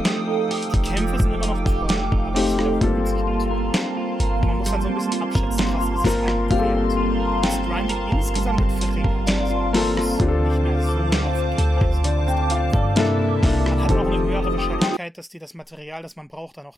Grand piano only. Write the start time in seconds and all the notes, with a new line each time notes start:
Already playing: A3 C4 D#4 G4
2.34 A3 C4 D#4 G4
2.81 A#3 C4 F4 A4
6.04 A#3 C4 F4 A#4
6.50 A#3 C4 F4 G4
6.59 A4
9.73 A#3 C4 F4 A4
10.19 C4 D4 F4 G4
10.28 A4
12.05 D5
12.28 G5
12.51 F5
12.74 D5
12.96 A#3 D4 E4 A4
13.42 A#3 D4 E4 A4
13.88 D#3 C4 G4 A4
14.82 G5